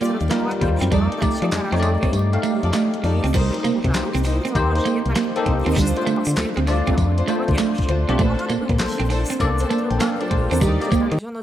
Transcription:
Already playing: G3 D#4 F4 D5 F5
0.00 A#3 F4 G4 D5, closed hi-hat
0.21 D#2, closed hi-hat
0.31 G3 A#3 D#4 F4 A#4, snare, clap, closed hi-hat
0.51 closed hi-hat
0.61 D#2 G3 D#4 F4 C5, muted clean electric guitar stroke, kick, closed hi-hat
0.81 F#2 C4, closed hi-hat
0.91 F2 G3 D#4 G4 A4 D5, kick, closed hi-hat, tambourine
1.12 closed hi-hat
1.21 F3 A3 D#4 G4 D5, kick, closed hi-hat, tambourine
1.42 F3 D#4 G4 A4 D5, muted clean electric guitar stroke, closed hi-hat
1.52 F2, snare, clap, closed hi-hat, tambourine
1.72 F2 A3 C4 D#4 G4 C#5, closed hi-hat
1.80 D5, muted clean electric guitar stroke, closed hi-hat, tambourine
2.03 C4, kick, closed hi-hat
2.13 G2, closed hi-hat, tambourine
2.32 A3 D#4 G4 F5, closed hi-hat
2.43 A3, closed hi-hat, tambourine
2.63 F2 D#4 G4 A4 D5, closed hi-hat
2.73 A3, snare, clap, closed hi-hat, tambourine
2.94 closed hi-hat
3.04 F2 D#4 G4 A4 D5, muted clean electric guitar stroke, open hi-hat
3.24 C#2 C4, closed hi-hat
3.34 C2 G3 D#4 A#4 C5, kick, closed hi-hat, crash, tambourine
3.54 closed hi-hat
3.64 C3 A#3, closed hi-hat, tambourine
3.84 C3, muted clean electric guitar stroke, kick, closed hi-hat
3.94 C2 A#3 D#4 G4 C5, snare, clap, closed hi-hat, tambourine
4.15 C2 C4, closed hi-hat
4.25 D#4 A#4 C5, muted clean electric guitar stroke, open hi-hat, tambourine
4.45 C4, closed hi-hat
4.55 D#2 A#3 D#4 G4 C5, kick, closed hi-hat, tambourine
4.75 D#4 A#4 C5, closed hi-hat
4.85 A#3, closed hi-hat, tambourine
5.06 C2, closed hi-hat
5.16 A#3, snare, clap, closed hi-hat, tambourine
5.36 A#3 D#4 G4 A4 A#4 C5, closed hi-hat
5.46 C2, muted clean electric guitar stroke, kick, closed hi-hat
5.66 D#2 C4 D#4 A#4 C5, closed hi-hat
5.76 D2 G3 D4 F4 C5, kick, closed hi-hat, tambourine
5.96 A3 D4 F4 C5, closed hi-hat
6.06 D3 A3, closed hi-hat, tambourine
6.27 D3, muted clean electric guitar stroke, closed hi-hat
6.37 D2, snare, clap, closed hi-hat, tambourine
6.57 D2 C4, closed hi-hat
6.67 A3 D4 F4 C5 D5, muted clean electric guitar stroke, open hi-hat, tambourine
6.87 C4, kick, closed hi-hat
6.98 F2, kick, closed hi-hat, tambourine
7.17 D4 F4 C5, closed hi-hat
7.28 A3 D4 F4 C5, closed hi-hat, tambourine
7.48 D2, kick, closed hi-hat
7.58 A3, snare, clap, closed hi-hat, tambourine
7.78 kick, closed hi-hat
7.88 D2 D4 F4 C5, muted clean electric guitar stroke, closed hi-hat
8.08 B1 A3 C4 D4 F4 G4, closed hi-hat
8.19 A#1 A3 D4 A4 C5, kick, closed hi-hat, tambourine
8.39 closed hi-hat
8.49 A#2 A#3, closed hi-hat, tambourine
8.69 A#2, muted clean electric guitar stroke, kick, closed hi-hat
8.79 A#1 A#3 D4 A4 C5, snare, clap, closed hi-hat, tambourine
9.00 A#1 C4, closed hi-hat
9.09 D4 A4 C5, muted clean electric guitar stroke, open hi-hat, tambourine
9.30 C4, closed hi-hat
9.40 C2 A#3 D4 A4 D5, kick, closed hi-hat, tambourine
9.60 D4 A4 C5, closed hi-hat
9.70 A#3 C5 A5, closed hi-hat, tambourine
9.90 A#1 A#4 G5, closed hi-hat
10.01 A#3 A4 F5, snare, clap, closed hi-hat, tambourine
10.21 D4 F4 A4 C5 D5, closed hi-hat
10.31 A#1 C5, muted clean electric guitar stroke, kick, closed hi-hat
10.51 E2 C4 D4 A4 A#4 C5, closed hi-hat
10.61 D#2 G3 D#4 G4 D5, kick, closed hi-hat, tambourine
10.80 A#3 D#4 G4 D5, closed hi-hat
10.91 D#3 A#3, kick, closed hi-hat, tambourine
11.12 D#3, muted clean electric guitar stroke, closed hi-hat

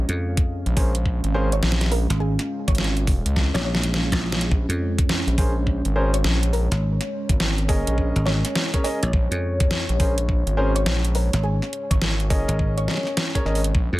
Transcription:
Already playing: G#3 C#4 C#5 F5
0.09 F2, closed hi-hat
0.37 kick, closed hi-hat
0.66 A#1, closed hi-hat
0.77 A#1 C#4 G#4 A#4 C5, kick, open hi-hat
0.95 closed hi-hat
1.06 kick
1.24 G#1, closed hi-hat
1.34 C#4 G#4 A#4 C5
1.52 C#5, closed hi-hat
1.63 A#1, snare
1.72 snare
1.81 snare, closed hi-hat
1.86 snare
1.92 A#4, open hi-hat
2.10 G#1, snare, closed hi-hat
2.20 G#4
2.39 snare, closed hi-hat
2.68 G#1 C#5, kick, closed hi-hat
2.75 snare, closed hi-hat
2.84 closed hi-hat
2.97 closed hi-hat
3.07 kick, open hi-hat
3.25 C#2, closed hi-hat
3.36 kick, snare
3.54 A#1 C#5, snare, closed hi-hat
3.65 C#5
3.75 snare
3.83 closed hi-hat
3.94 snare
4.12 A#1, kick, snare, closed hi-hat
4.32 snare
4.41 closed hi-hat
4.51 A#1 C#5, kick
4.69 F2, closed hi-hat
4.98 kick, closed hi-hat
5.09 snare
5.27 A#1, closed hi-hat
5.38 A#1 C#4 G#4 A#4 C5, kick, open hi-hat
5.67 kick
5.85 G#1, closed hi-hat
5.96 C#4 G#4 A#4 C5
6.14 C#5, closed hi-hat
6.24 A#1, snare
6.43 closed hi-hat
6.53 A#4, open hi-hat
6.71 G#1, snare, closed hi-hat
7.01 snare, closed hi-hat
7.29 G#1, kick, closed hi-hat
7.40 snare
7.58 closed hi-hat
7.68 C#4 G#4 A#4 D#5, kick, open hi-hat
7.87 A#1, closed hi-hat
7.98 kick
8.16 G#1, closed hi-hat
8.26 C#5, snare
8.45 snare, closed hi-hat
8.55 snare
8.74 C#4 G#4 A#4 C#5, kick, closed hi-hat
8.84 C#4 G#4 A#4 C#5 D#5, snare, open hi-hat
9.03 A#1, closed hi-hat
9.13 A#1, kick
9.31 F2, closed hi-hat
9.60 kick, closed hi-hat
9.71 snare
9.89 A#1, closed hi-hat
10.00 A#1 C#4 G#4 A#4 C5, kick, open hi-hat
10.18 closed hi-hat
10.29 kick
10.46 G#1, closed hi-hat
10.57 C#4 G#4 A#4 C5
10.75 C#5, closed hi-hat
10.85 A#1, snare
11.05 closed hi-hat
11.15 A#4, open hi-hat
11.33 G#1, snare, closed hi-hat
11.43 G#4
11.62 snare
11.73 closed hi-hat
11.91 G#1 C#5, kick, closed hi-hat
12.02 snare
12.20 closed hi-hat
12.30 C#4 G#4 A#4 D#5, kick, open hi-hat
12.48 G#1, closed hi-hat
12.59 kick
12.78 C#5, closed hi-hat
12.88 C#5, snare
12.91 snare
12.94 snare
12.97 snare
13.03 snare
13.07 snare
13.17 snare, closed hi-hat
13.35 C#4 G#4 A#4 C#5, kick, closed hi-hat
13.45 G#1 C#4 G#4 A#4 D#5, snare
13.55 open hi-hat
13.64 closed hi-hat
13.74 A#1 C#5, kick
13.93 F2

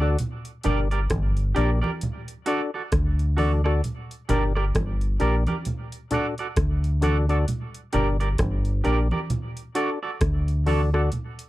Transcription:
Already playing: D2
0.00 D4 F#4 A4 D5
0.19 closed hi-hat, low conga
0.45 closed hi-hat
0.64 G1 D4 G4 A#4 D5, closed hi-hat, low conga
0.91 G4 A#4 D5, closed hi-hat
1.10 G1, kick, cross-stick, closed hi-hat, high conga
1.37 closed hi-hat
1.55 A#1 D4 G4 A#4 D5, closed hi-hat
1.82 G4 A#4 D5, high conga
2.01 closed hi-hat, low conga
2.28 closed hi-hat
2.46 D4 F#4 A4 D5, closed hi-hat
2.74 F#4 A4 D5
2.92 D2, kick, cross-stick, closed hi-hat
3.19 closed hi-hat
3.37 D4 F#4 A4 D5, open hi-hat, high conga
3.64 D4 F#4 A4 D5, cross-stick
3.84 closed hi-hat, low conga
4.11 closed hi-hat
4.29 G1 D4 G4 A#4 D5, closed hi-hat, low conga
4.55 G4 A#4 D5, cross-stick
4.74 G1, kick, cross-stick, closed hi-hat, high conga
5.01 closed hi-hat
5.20 A#1 D4 G4 A#4 D5, closed hi-hat
5.47 G4 A#4 D5, closed hi-hat, high conga
5.65 closed hi-hat, low conga
5.92 closed hi-hat
6.11 D4 F#4 A4 D5, closed hi-hat, low conga
6.38 F#4 A4 D5, closed hi-hat
6.56 D2, kick, cross-stick, closed hi-hat
6.84 closed hi-hat
7.01 D4 F#4 A4 D5, cross-stick, closed hi-hat, high conga
7.29 D4 F#4 A4 D5, closed hi-hat
7.48 closed hi-hat, low conga
7.74 closed hi-hat
7.93 G1 D4 G4 A#4 D5, closed hi-hat, low conga
8.20 G4 A#4 D5, closed hi-hat
8.38 G1, kick, cross-stick, closed hi-hat, high conga
8.65 closed hi-hat
8.84 A#1 D4 G4 A#4 D5, closed hi-hat
9.11 G4 A#4 D5, high conga
9.30 closed hi-hat, low conga
9.57 closed hi-hat
9.75 D4 F#4 A4 D5, closed hi-hat
10.03 F#4 A4 D5
10.21 D2, kick, cross-stick, closed hi-hat
10.48 closed hi-hat
10.66 D4 F#4 A4 D5, open hi-hat, high conga
10.93 D4 F#4 A4 D5, cross-stick
11.12 closed hi-hat, low conga
11.39 closed hi-hat

